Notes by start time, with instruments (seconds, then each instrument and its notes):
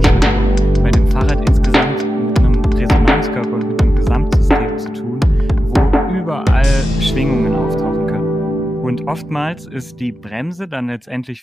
Already playing: detuned saw bass E1, analog synth pad A3 D4 G4 B4
0.04 kick, snare, closed hi-hat
0.22 detuned saw bass G1, snare, closed hi-hat
0.57 closed hi-hat
0.75 detuned saw bass F#1, closed hi-hat
0.93 kick, closed hi-hat
1.11 closed hi-hat
1.21 kick
1.29 closed hi-hat
1.47 kick, closed hi-hat
1.64 closed hi-hat
1.74 snare
1.82 closed hi-hat
2.00 closed hi-hat
2.15 analog synth pad A4
2.36 kick, closed hi-hat
2.54 closed hi-hat
2.64 kick
2.72 closed hi-hat
2.90 kick, snare, closed hi-hat
2.93 closed hi-hat
2.96 closed hi-hat
3.08 snare, closed hi-hat
3.26 closed hi-hat
3.44 closed hi-hat
3.61 closed hi-hat
3.79 kick, closed hi-hat
3.97 closed hi-hat
4.07 kick
4.15 closed hi-hat
4.33 kick, closed hi-hat
4.51 snare, closed hi-hat
4.69 closed hi-hat
4.86 closed hi-hat
5.22 kick, closed hi-hat
5.40 closed hi-hat
5.50 kick
5.58 closed hi-hat
5.75 kick, snare, closed hi-hat
5.93 snare, closed hi-hat
6.11 closed hi-hat
6.29 closed hi-hat
6.47 analog synth pad E3, kick, crash, impact
6.53 analog synth pad A3
6.76 analog synth pad D4
6.81 analog synth pad G4
6.87 analog synth pad B4